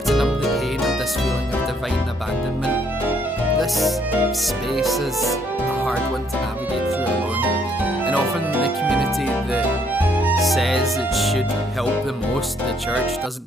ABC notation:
X:1
M:3/4
L:1/16
Q:"Swing" 1/4=163
K:Fm
V:1 name="Violin"
z12 | z12 | z4 g2 =e2 f2 e2 | e2 A2 c2 e2 f2 e2 |
=d2 c2 =B2 =A2 B2 G2- | G8 z2 d2 | c2 f2 a2 c'2 b2 a2 | g2 =e2 =d2 e2 f2 g2- |
g4 z2 f2 =e2 g2 | a2 b2 (3a2 g2 f2 e2 f2- | f4 z8 | z6 f2 e2 g2 |]
V:2 name="Steel-string acoustic guitar"
A4 B4 e4 | =e8 z4 | z12 | z12 |
z12 | z12 | z12 | z12 |
z12 | z12 | z12 | z12 |]
V:3 name="Steel-string acoustic guitar"
[F,A,DFB]2 z2 [F,A,DFB] z3 [F,A,DFB] z3 | [C,G,C=EG]2 z2 [C,G,CEG] z3 [C,G,CEG] z3 | [F,CEA]2 z2 [F,CEA] z3 [F,CEA] z3 | [E,A,EFB]2 z2 [E,A,EFB] z3 [E,A,EFB] z3 |
[=D,F,=B,=DG]2 z2 [D,F,B,DG] z3 [D,F,B,DG] z3 | [C,G,C=EG]2 z2 [C,G,CEG] z3 [C,G,CEG] z3 | [F,A,CG]2 z2 [F,A,CG] z3 [F,A,CG] z3 | [=D,F,=B,=DG]2 z2 [D,F,B,DG] z3 [D,F,B,DG] z3 |
[C,G,B,=EG]2 z2 [C,G,B,EG] z3 [C,G,B,EG] z3 | [F,CEA]2 z2 [F,CEA] z3 [F,CEA] z3 | [E,G,CEA]2 z2 [E,G,CEA] z3 [E,G,CEA] z3 | [F,CE=A]2 z2 [F,CEA] z3 [F,CEA] z3 |]
V:4 name="Steel-string acoustic guitar"
[F,A,DFB]2 z2 [F,A,DFB] z3 [F,A,DFB] z3 | [C,G,C=EG]2 z2 [C,G,CEG] z3 [C,G,CEG] z3 | [F,CEA]2 z2 [F,CEA] z3 [F,CEA] z3 | [E,A,EFB]2 z2 [E,A,EFB] z3 [E,A,EFB] z3 |
[=D,F,=B,=DG]2 z2 [D,F,B,DG] z3 [D,F,B,DG] z3 | [C,G,C=EG]2 z2 [C,G,CEG] z3 [C,G,CEG] z3 | [F,A,CG]2 z2 [F,A,CG] z3 [F,A,CG] z3 | [=D,F,=B,=DG]2 z2 [D,F,B,DG] z3 [D,F,B,DG] z3 |
[C,G,B,=EG]2 z2 [C,G,B,EG] z3 [C,G,B,EG] z3 | [F,CEA]2 z2 [F,CEA] z3 [F,CEA] z3 | [E,G,CEA]2 z2 [E,G,CEA] z3 [E,G,CEA] z3 | [F,CE=A]2 z2 [F,CEA] z3 [F,CEA] z3 |]
V:5 name="Upright bass" clef=bass
B,,,12 | C,,4 D,,4 =E,,4 | F,,,12 | B,,,12 |
G,,,12 | C,,12 | F,,12 | G,,12 |
C,,12 | F,,12 | A,,,12 | F,,,12 |]